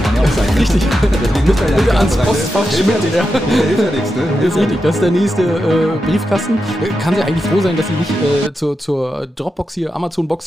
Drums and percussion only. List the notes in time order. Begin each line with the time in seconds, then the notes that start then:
0.05 kick, snare, clap, closed hi-hat
0.16 closed hi-hat
0.26 snare, closed hi-hat, open hi-hat
0.32 snare, closed hi-hat
0.37 snare, closed hi-hat
0.43 snare, closed hi-hat
0.48 kick, closed hi-hat, mid tom
0.59 snare, closed hi-hat
0.70 closed hi-hat, open hi-hat
0.81 closed hi-hat
0.92 kick, snare, clap, closed hi-hat, open hi-hat
1.03 closed hi-hat, mid tom
1.14 closed hi-hat, open hi-hat
1.25 closed hi-hat
1.35 kick, closed hi-hat, high tom
1.46 closed hi-hat, mid tom, high tom
1.57 clap, closed hi-hat, mid tom, open hi-hat
1.68 closed hi-hat, mid tom
1.79 kick, snare, clap, closed hi-hat, mid tom
1.90 closed hi-hat, mid tom
2.00 snare, closed hi-hat, mid tom, open hi-hat
2.11 snare, closed hi-hat, mid tom